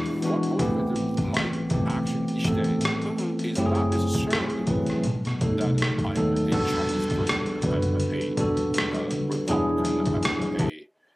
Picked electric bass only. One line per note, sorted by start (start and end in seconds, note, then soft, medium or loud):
0.60 1.30 A1 medium
1.72 2.05 B1 medium
2.46 2.79 A1 medium
3.58 4.27 F#1 medium
4.68 5.05 A1 medium
5.06 5.23 B1 medium
5.26 5.41 B2 medium
5.42 5.60 B1 medium
5.63 5.78 C2 medium
5.80 5.97 B1 medium
6.17 6.50 D#2 medium
6.53 7.23 E1 medium
7.64 7.97 F#1 medium
8.38 8.71 E1 medium
9.50 10.19 E1 medium
10.61 10.70 F#1 medium